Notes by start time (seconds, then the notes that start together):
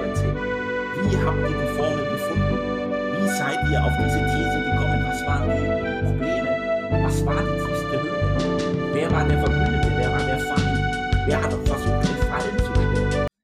Already playing: G3 B3 D4 F#4 A4 D5 E5
0.16 G1
0.35 B4
1.05 G1 G3 B3 D4 F#4 G#4 B4
1.13 A4
1.44 D5
1.79 A1
2.36 G1
2.51 G3 B3 D4 F#4 B4
2.90 D5
3.27 F#5
3.62 D2 F#5
3.97 G1 C3 G3 B3 C4 E4 A4 B4 D5
4.72 G1
5.28 F#1
5.40 G3 B3 D#5
5.45 C4 E4 A4 E5
5.82 G5, muted fingered electric bass stroke
6.02 G1
6.21 E5
6.90 G1 D3 F3 C4 D4 E4 A4 A5
7.30 D5
7.64 A1
8.21 G1
8.36 F3 C4 D4 E4 G4, snare
8.44 A4
8.58 snare
8.74 D5, high tom
8.93 high tom
9.09 D2 E3 F#3 C4 D4 E4 F#4 A4, mid tom
9.13 F#5
9.30 mid tom
9.46 D2 D5 F#5, floor tom
9.66 floor tom
9.82 G1 G3 B3 D4 F#4 A4, kick, closed hi-hat
10.03 closed hi-hat
10.19 closed hi-hat
10.39 closed hi-hat
10.56 G1, snare, closed hi-hat
10.75 closed hi-hat
10.93 closed hi-hat
11.13 F#1, kick, closed hi-hat
11.28 G3 B3 D4 F#4 A4 E5, closed hi-hat
11.51 closed hi-hat
11.66 D5 F#5, muted fingered electric bass stroke, kick, closed hi-hat
11.86 G1, closed hi-hat
12.03 B4, snare, closed hi-hat
12.22 kick, closed hi-hat
12.39 B5, snare, closed hi-hat
12.58 kick, closed hi-hat
12.63 D6
12.74 G1 G3 B3 D4 F#4 A4 B4, kick, closed hi-hat
12.95 closed hi-hat
13.11 D5, closed hi-hat